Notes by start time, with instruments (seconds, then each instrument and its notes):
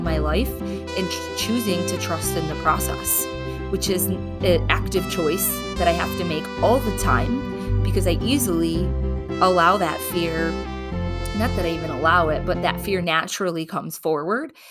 Already playing: string section G4
0.04 upright bass C2, steel-string acoustic guitar C3 G3 C4 E4 G4, string section E5 G5 E6
0.19 steel-string acoustic guitar C4 E4 G4
0.32 steel-string acoustic guitar G3 C4 E4 G4
0.47 upright bass E2, steel-string acoustic guitar C4 E4 G4
0.60 steel-string acoustic guitar C3 G3 C4 E4 G4
0.73 steel-string acoustic guitar C4 E4 G4
0.87 trumpet B4
1.01 steel-string acoustic guitar C4 E4 G4
1.28 steel-string acoustic guitar C4 E4 G4
1.39 upright bass G2, steel-string acoustic guitar G3 C4 E4 G4, trumpet C5
1.56 steel-string acoustic guitar C4 E4 G4
1.68 steel-string acoustic guitar C3 G3 C4 E4 G4
1.95 steel-string acoustic guitar G3 C4 E4 G4, trumpet A4
2.22 upright bass C2, steel-string acoustic guitar C3 G3 C4 E4 G4, trumpet G4
2.49 steel-string acoustic guitar G3 C4 E4 G4, trumpet B4
2.65 upright bass C2, steel-string acoustic guitar C4 E4 G4, trumpet C5
2.77 steel-string acoustic guitar C3 G3 C4 E4 G4
2.92 steel-string acoustic guitar C4 E4 G4
3.05 upright bass E2
3.18 steel-string acoustic guitar C4 E4 G4
3.32 upright bass C2
3.45 steel-string acoustic guitar C4 E4 G4
3.57 steel-string acoustic guitar G3 C4 E4 G4
3.73 steel-string acoustic guitar C4 E4 G4
3.86 upright bass G2, steel-string acoustic guitar C3 G3 C4 E4 G4
4.13 upright bass F1, steel-string acoustic guitar G3 C4 E4 G4
4.40 upright bass G1, steel-string acoustic guitar G2 D3 G3 B3 D4 G4, string section G4 D5 B5 D6
4.55 steel-string acoustic guitar G3 B3 D4 G4
4.67 steel-string acoustic guitar G3 B3 D4 G4
4.82 upright bass B1, steel-string acoustic guitar G3 B3 D4 G4
4.95 steel-string acoustic guitar G2 D3 G3 B3 D4 G4, trumpet E5
5.09 steel-string acoustic guitar G3 B3 D4 G4
5.35 steel-string acoustic guitar G3 B3 D4 G4
5.49 trumpet D5
5.63 steel-string acoustic guitar G3 B3 D4 G4
5.75 upright bass D2, steel-string acoustic guitar G3 B3 D4 G4, trumpet C5
5.91 steel-string acoustic guitar G3 B3 D4 G4
6.02 steel-string acoustic guitar G2 D3 G3 B3 D4 G4
6.29 steel-string acoustic guitar G3 B3 D4 G4, trumpet B4
6.56 upright bass G1, steel-string acoustic guitar G2 D3 G3 B3 D4 G4
6.71 steel-string acoustic guitar G3 B3 D4 G4
6.84 steel-string acoustic guitar G3 B3 D4 G4
6.98 upright bass G1, steel-string acoustic guitar G3 B3 D4 G4
7.10 steel-string acoustic guitar G2 D3 G3 B3 D4 G4
7.25 steel-string acoustic guitar G3 B3 D4 G4
7.39 upright bass B1
7.52 steel-string acoustic guitar G3 B3 D4 G4
7.67 upright bass G1
7.80 steel-string acoustic guitar G3 B3 D4 G4
7.92 steel-string acoustic guitar G3 B3 D4 G4
8.07 steel-string acoustic guitar G3 B3 D4 G4
8.19 steel-string acoustic guitar G2 D3 G3 B3 D4 G4
8.47 upright bass B1, steel-string acoustic guitar G3 B3 D4 G4
8.74 upright bass C2, steel-string acoustic guitar C3 G3 C4 E4 G4, string section G4 C5 E5 C6
8.89 steel-string acoustic guitar C4 E4 G4
9.01 steel-string acoustic guitar G3 C4 E4 G4
9.16 upright bass E2, steel-string acoustic guitar C4 E4 G4
9.29 steel-string acoustic guitar C3 G3 C4 E4 G4, trumpet E5
9.43 steel-string acoustic guitar C4 E4 G4
9.71 steel-string acoustic guitar C4 E4 G4
9.84 trumpet C5
9.98 steel-string acoustic guitar C4 E4 G4
10.10 upright bass C2, steel-string acoustic guitar G3 C4 E4 G4, trumpet A4
10.24 steel-string acoustic guitar C4 E4 G4
10.37 steel-string acoustic guitar C3 G3 C4 E4 G4
10.65 steel-string acoustic guitar C4 E4 G4, trumpet G4
10.91 upright bass F1, steel-string acoustic guitar F3 C4 F4 A4, trumpet A4, string section A4 F5
11.07 steel-string acoustic guitar C4 F4 A4
11.19 steel-string acoustic guitar F3 C4 F4 A4
11.34 upright bass F1, steel-string acoustic guitar C4 F4 A4
11.46 steel-string acoustic guitar F3 C4 F4 A4
11.61 steel-string acoustic guitar C4 F4 A4
11.74 upright bass A1
11.88 steel-string acoustic guitar C4 F4 A4
12.02 upright bass F1
12.15 steel-string acoustic guitar C4 F4 A4
12.27 steel-string acoustic guitar F3 C4 F4 A4
12.42 steel-string acoustic guitar C4 F4 A4
12.54 upright bass C2, steel-string acoustic guitar F3 C4 F4 A4
12.82 upright bass F1, steel-string acoustic guitar F3 C4 F4 A4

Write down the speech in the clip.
my life and ch- choosing to trust in the process, which is an active choice that I have to make all the time because I easily allow that fear not that I even allow it, but that fear naturally comes forward.